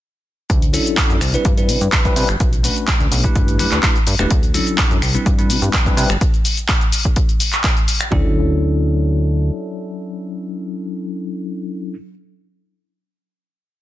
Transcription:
0.50 analog synth bass D2, kick, closed hi-hat, shaker
0.62 closed hi-hat, shaker
0.73 tine electric piano F#3 C#4 D4 E4 A4, open hi-hat, shaker
0.86 closed hi-hat, shaker
0.97 kick, clap, closed hi-hat, shaker
1.10 analog synth bass F#2, closed hi-hat, shaker
1.21 analog synth bass C2, finger snap, open hi-hat, shaker
1.34 tine electric piano G3 C4 D4 E4 B4, closed hi-hat, shaker
1.45 analog synth bass G2, kick, closed hi-hat, shaker
1.57 tine electric piano G3 C4 D4 E4 B4, closed hi-hat, shaker
1.69 analog synth bass C3, open hi-hat, shaker
1.81 analog synth bass G2, closed hi-hat, shaker
1.92 kick, clap, closed hi-hat, shaker
2.05 tine electric piano G3 C4 D4 E4 B4, kick, closed hi-hat, shaker
2.16 analog synth bass C3, tine electric piano G3 C4 D4 E4 B4, open hi-hat, shaker
2.29 analog synth bass G1, finger snap, shaker
2.40 analog synth bass B1, kick, closed hi-hat, shaker
2.53 closed hi-hat, shaker
2.63 tine electric piano A3 C#4 D4 F#4 B4, open hi-hat, shaker
2.76 closed hi-hat, shaker
2.88 kick, clap, closed hi-hat, shaker
3.00 analog synth bass D2, closed hi-hat, shaker
3.12 analog synth bass B1, open hi-hat, shaker
3.24 tine electric piano A3 D4 E4 G4 B4, kick, shaker
3.36 analog synth bass G1, kick, closed hi-hat, shaker
3.48 closed hi-hat, shaker
3.59 analog synth bass G2, tine electric piano A3 D4 E4 G4 B4, open hi-hat, shaker
3.72 analog synth bass D2, clap, closed hi-hat, shaker
3.83 tine electric piano D4 E4 G4 B4, kick, clap, closed hi-hat, shaker
3.96 closed hi-hat, shaker
4.07 analog synth bass G2, open hi-hat, shaker
4.19 analog synth bass E1, tine electric piano A3 D4 E4 G4 B4, finger snap, shaker
4.31 analog synth bass D2, kick, closed hi-hat, shaker
4.43 closed hi-hat, shaker
4.54 tine electric piano F#3 C#4 D4 E4 A4, open hi-hat, shaker
4.67 closed hi-hat, shaker
4.78 kick, clap, closed hi-hat, shaker
4.91 analog synth bass F#2, closed hi-hat, shaker
5.02 analog synth bass C2, finger snap, open hi-hat, shaker
5.14 tine electric piano G3 C4 D4 E4 B4, closed hi-hat, shaker
5.26 analog synth bass G2, kick, closed hi-hat, shaker
5.38 tine electric piano G3 C4 D4 E4 B4, closed hi-hat, shaker
5.50 analog synth bass C3, open hi-hat, shaker
5.62 analog synth bass G2, closed hi-hat, shaker
5.73 kick, clap, closed hi-hat, shaker
5.86 tine electric piano G3 C4 D4 E4 B4, kick, closed hi-hat, shaker
5.97 analog synth bass C3, tine electric piano G3 C4 D4 E4 B4, open hi-hat, shaker
6.10 analog synth bass G1, finger snap, closed hi-hat, shaker
6.21 kick, closed hi-hat, shaker
6.34 closed hi-hat, shaker
6.45 open hi-hat, shaker
6.57 closed hi-hat, shaker
6.69 kick, clap, closed hi-hat, shaker
6.81 closed hi-hat, shaker
6.92 open hi-hat, shaker
7.05 kick, closed hi-hat, shaker
7.16 kick, closed hi-hat, shaker
7.29 closed hi-hat, shaker
7.40 open hi-hat, shaker
7.53 clap, closed hi-hat, shaker
7.64 kick, clap, closed hi-hat, shaker
7.77 closed hi-hat, shaker
7.88 open hi-hat, shaker
8.01 finger snap, closed hi-hat, shaker
8.11 analog synth bass D2, tine electric piano F#3 C#4 D4 E4 A4, kick, floor tom

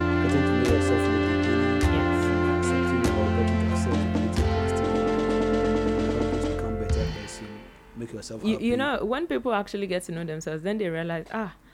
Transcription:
Already playing: upright bass F2, steel-string acoustic guitar F3 A3 C4, cello D4, bansuri F4, brass ensemble F4 A4 C5 A5
0.11 steel-string acoustic guitar F3 A3 C4 F4
0.29 steel-string acoustic guitar F3 A3 C4 F4, bansuri G4, ride
0.49 shaker
0.66 steel-string acoustic guitar F2 C3 F3 A3 C4 F4, upright bass F2, bansuri G4, snare, clap, ride, shaker
0.87 steel-string acoustic guitar F3 A3 C4 F4, shaker
1.05 clap, ride
1.24 steel-string acoustic guitar F3 A3 C4 F4, clap, shaker
1.43 steel-string acoustic guitar F3 A3 C4 F4, bansuri G4, clap, ride
1.82 steel-string acoustic guitar F2 C3 F3 A3 C4 F4, upright bass F2, bansuri F4, brass ensemble G5, kick, clap, ride, shaker
2.03 steel-string acoustic guitar F3 A3 C4 F4
2.23 ride
2.44 steel-string acoustic guitar F3 A3 C4 F4, shaker
2.63 steel-string acoustic guitar F3 A3 C4 F4, cello C4, clap, ride
2.84 clap, shaker
3.05 upright bass F2, steel-string acoustic guitar F2 C3 F3 A3 C4 F4, cello A3, kick, snare, clap, ride, shaker
3.26 steel-string acoustic guitar F3 A3 C4 F4
3.48 ride
3.69 steel-string acoustic guitar F3 A3 C4 F4, clap, shaker
3.92 steel-string acoustic guitar F3 A3 C4 F4, cello A3, snare, clap
4.15 snare, clap
4.33 steel-string acoustic guitar F2, brass ensemble A3 F4 C5 F5, cello A3
4.37 upright bass F1, steel-string acoustic guitar C3, bansuri A4, kick, clap, crash, shaker
4.41 steel-string acoustic guitar F3 A3
4.47 steel-string acoustic guitar C4 F4
4.83 snare
4.94 snare
5.06 snare
5.18 snare
5.29 snare
5.41 snare
5.52 snare
5.63 snare
5.75 snare
5.86 snare
5.98 snare
6.09 snare
6.20 snare
6.32 snare
6.43 snare
6.89 kick, crash

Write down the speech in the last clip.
getting to know yourself from the beginning Yes. and accepting or getting to assess your negative positive vibes will help you to become better person make yourself you, happy. you know when people actually get to know themselves then they realize ah